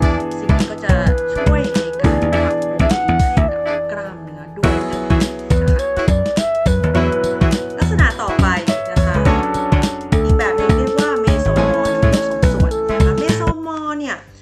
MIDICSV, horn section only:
0, 0, Header, 1, 2, 480
1, 0, Start_track
1, 0, Tempo, 576923
1, 18, Time_signature, 4, 2, 24, 8
1, 11251, End_track
2, 0, Start_track
2, 0, Title_t, "Horn section"
2, 0, Program_c, 0, 61
2, 19, Note_on_c, 0, 64, 84
2, 22, Note_on_c, 0, 68, 77
2, 23, Note_on_c, 0, 62, 92
2, 23, Note_on_c, 0, 74, 100
2, 142, Note_off_c, 0, 64, 0
2, 144, Note_off_c, 0, 68, 0
2, 145, Note_off_c, 0, 62, 0
2, 145, Note_off_c, 0, 74, 0
2, 405, Note_on_c, 0, 64, 79
2, 407, Note_on_c, 0, 68, 73
2, 410, Note_on_c, 0, 62, 80
2, 410, Note_on_c, 0, 74, 87
2, 483, Note_off_c, 0, 64, 0
2, 484, Note_off_c, 0, 68, 0
2, 486, Note_off_c, 0, 62, 0
2, 486, Note_off_c, 0, 74, 0
2, 1125, Note_on_c, 0, 64, 78
2, 1128, Note_on_c, 0, 68, 69
2, 1130, Note_on_c, 0, 62, 74
2, 1130, Note_on_c, 0, 74, 80
2, 1203, Note_off_c, 0, 64, 0
2, 1205, Note_off_c, 0, 68, 0
2, 1206, Note_off_c, 0, 62, 0
2, 1206, Note_off_c, 0, 74, 0
2, 1937, Note_on_c, 0, 64, 95
2, 1941, Note_on_c, 0, 68, 83
2, 1943, Note_on_c, 0, 62, 89
2, 1943, Note_on_c, 0, 74, 97
2, 2061, Note_off_c, 0, 64, 0
2, 2063, Note_off_c, 0, 68, 0
2, 2064, Note_off_c, 0, 62, 0
2, 2064, Note_off_c, 0, 74, 0
2, 2324, Note_on_c, 0, 64, 81
2, 2326, Note_on_c, 0, 68, 69
2, 2329, Note_on_c, 0, 62, 83
2, 2329, Note_on_c, 0, 74, 90
2, 2403, Note_off_c, 0, 64, 0
2, 2404, Note_off_c, 0, 68, 0
2, 2405, Note_off_c, 0, 62, 0
2, 2405, Note_off_c, 0, 74, 0
2, 3044, Note_on_c, 0, 64, 78
2, 3047, Note_on_c, 0, 68, 74
2, 3050, Note_on_c, 0, 62, 79
2, 3050, Note_on_c, 0, 74, 85
2, 3123, Note_off_c, 0, 64, 0
2, 3124, Note_off_c, 0, 68, 0
2, 3126, Note_off_c, 0, 62, 0
2, 3126, Note_off_c, 0, 74, 0
2, 3857, Note_on_c, 0, 66, 96
2, 3860, Note_on_c, 0, 68, 84
2, 3861, Note_on_c, 0, 64, 95
2, 3861, Note_on_c, 0, 76, 104
2, 3981, Note_off_c, 0, 66, 0
2, 3983, Note_off_c, 0, 68, 0
2, 3984, Note_off_c, 0, 64, 0
2, 3984, Note_off_c, 0, 76, 0
2, 4244, Note_on_c, 0, 66, 77
2, 4246, Note_on_c, 0, 68, 70
2, 4249, Note_on_c, 0, 64, 82
2, 4249, Note_on_c, 0, 76, 89
2, 4322, Note_off_c, 0, 66, 0
2, 4324, Note_off_c, 0, 68, 0
2, 4325, Note_off_c, 0, 64, 0
2, 4325, Note_off_c, 0, 76, 0
2, 4964, Note_on_c, 0, 66, 78
2, 4966, Note_on_c, 0, 68, 73
2, 4969, Note_on_c, 0, 64, 80
2, 4969, Note_on_c, 0, 76, 86
2, 5043, Note_off_c, 0, 66, 0
2, 5044, Note_off_c, 0, 68, 0
2, 5045, Note_off_c, 0, 64, 0
2, 5045, Note_off_c, 0, 76, 0
2, 5776, Note_on_c, 0, 66, 90
2, 5779, Note_on_c, 0, 68, 84
2, 5781, Note_on_c, 0, 64, 94
2, 5781, Note_on_c, 0, 76, 102
2, 5901, Note_off_c, 0, 66, 0
2, 5902, Note_off_c, 0, 68, 0
2, 5904, Note_off_c, 0, 64, 0
2, 5904, Note_off_c, 0, 76, 0
2, 6165, Note_on_c, 0, 66, 80
2, 6167, Note_on_c, 0, 68, 74
2, 6171, Note_on_c, 0, 64, 80
2, 6171, Note_on_c, 0, 76, 87
2, 6243, Note_off_c, 0, 66, 0
2, 6244, Note_off_c, 0, 68, 0
2, 6246, Note_off_c, 0, 64, 0
2, 6246, Note_off_c, 0, 76, 0
2, 6886, Note_on_c, 0, 66, 77
2, 6889, Note_on_c, 0, 68, 71
2, 6891, Note_on_c, 0, 64, 79
2, 6891, Note_on_c, 0, 76, 86
2, 6964, Note_off_c, 0, 66, 0
2, 6965, Note_off_c, 0, 68, 0
2, 6966, Note_off_c, 0, 64, 0
2, 6966, Note_off_c, 0, 76, 0
2, 7699, Note_on_c, 0, 62, 100
2, 7702, Note_on_c, 0, 66, 90
2, 7705, Note_on_c, 0, 61, 95
2, 7705, Note_on_c, 0, 73, 103
2, 7823, Note_off_c, 0, 62, 0
2, 7824, Note_off_c, 0, 66, 0
2, 7825, Note_off_c, 0, 61, 0
2, 7825, Note_off_c, 0, 73, 0
2, 8086, Note_on_c, 0, 62, 81
2, 8088, Note_on_c, 0, 66, 70
2, 8090, Note_on_c, 0, 61, 79
2, 8090, Note_on_c, 0, 73, 86
2, 8164, Note_off_c, 0, 62, 0
2, 8165, Note_off_c, 0, 66, 0
2, 8166, Note_off_c, 0, 61, 0
2, 8166, Note_off_c, 0, 73, 0
2, 8806, Note_on_c, 0, 62, 74
2, 8808, Note_on_c, 0, 66, 71
2, 8811, Note_on_c, 0, 61, 76
2, 8811, Note_on_c, 0, 73, 83
2, 8884, Note_off_c, 0, 62, 0
2, 8885, Note_off_c, 0, 66, 0
2, 8886, Note_off_c, 0, 61, 0
2, 8886, Note_off_c, 0, 73, 0
2, 9617, Note_on_c, 0, 57, 90
2, 9620, Note_on_c, 0, 61, 86
2, 9622, Note_on_c, 0, 56, 95
2, 9622, Note_on_c, 0, 68, 104
2, 9741, Note_off_c, 0, 57, 0
2, 9743, Note_off_c, 0, 61, 0
2, 9744, Note_off_c, 0, 56, 0
2, 9744, Note_off_c, 0, 68, 0
2, 10004, Note_on_c, 0, 57, 80
2, 10005, Note_on_c, 0, 61, 69
2, 10008, Note_on_c, 0, 56, 87
2, 10008, Note_on_c, 0, 68, 95
2, 10083, Note_off_c, 0, 57, 0
2, 10083, Note_off_c, 0, 61, 0
2, 10085, Note_off_c, 0, 56, 0
2, 10085, Note_off_c, 0, 68, 0
2, 10724, Note_on_c, 0, 57, 75
2, 10726, Note_on_c, 0, 61, 65
2, 10729, Note_on_c, 0, 56, 78
2, 10729, Note_on_c, 0, 68, 85
2, 10803, Note_off_c, 0, 57, 0
2, 10804, Note_off_c, 0, 61, 0
2, 10805, Note_off_c, 0, 56, 0
2, 10805, Note_off_c, 0, 68, 0
2, 11251, End_track
0, 0, End_of_file